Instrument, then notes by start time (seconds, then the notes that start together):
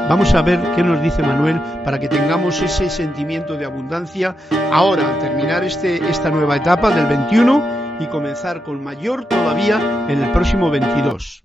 grand piano
Already playing: A#3 F4 G#4 D5
0.18 A#3 F4 G#4 D5
0.62 A#3 F4 G#4 D5
1.21 A#3 F4 G#4 D5
2.11 D#3 D#4 G4 D5
2.58 D#3 D#4 G4 D5
4.51 D#3 D#4 G4 D5
4.97 D#3 D#4 G4 D5
5.41 D#3 D#4 G4 D5
6.01 D#3 D#4 G4 D5
6.32 G5 C6
6.49 F5 A#5
6.62 D5 G5
6.78 A#4 D#5
6.90 A#3 F4 G#4 D5
7.36 A#3 F4 G#4 D5
9.31 A#3 F4 G#4 D5
9.78 A#3 F4 G#4 D5
10.21 A#3 F4 G#4 D5
10.81 A#3 F4 G#4 D5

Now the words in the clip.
Vamos a ver qué nos dice Manuel para que tengamos ese sentimiento de abundancia ahora, al terminar este, esta nueva etapa del 21 y comenzar con mayor todavía en el próximo 22,